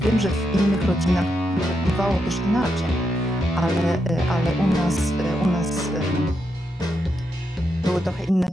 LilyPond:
<<
  \new Staff \with { instrumentName = "Overdriven electric guitar" } { \time 4/4 \key b \minor \tempo 4 = 116 <b, fis b>8 <d a d'>4 <e b e'>8 <fis cis' fis'>4 <e b e'>8 <b, fis b>8 | <b, fis b>4 <e b e'>8 <b, fis b>4 <e b e'>8 <fis cis' fis'>8 <b, fis>8 | <b, fis b>8 <d a d'>4 <d a d'>2 <fis cis' fis'>8 | r1 | }
  \new Staff \with { instrumentName = "Picked electric bass" } { \clef bass \time 4/4 \key b \minor b,,8 d,4 e,8 fis,4 e,8 b,,8 | b,,4 e,8 b,,4 e,8 fis,8 b,,8 | b,,8 d,4 d,2 fis,8 | b,,4 e,8 b,,4 e,8 fis,8 b,,8 | }
  \new DrumStaff \with { instrumentName = "Drums" } \drummode { \time 4/4 <hho bd>8 bd8 <hho sn>8 bd8 <hho bd>4 <hho sn>8 bd8 | <hho bd>4 <hho sn>8 bd8 hho8 bd8 <hho sn>4 | <hho bd>8 bd8 <hho sn>8 bd8 hho4 <hho sn>8 sn16 tomfh16 | <bd cymr>8 cymr8 <cymr sn>8 <bd cymr>8 cymr8 <bd cymr>8 <cymr sn>8 cymr8 | }
>>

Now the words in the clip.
wiem, że w innych rodzinach było, bywało też inaczej, ale, e, ale u nas, e, u nas były trochę inne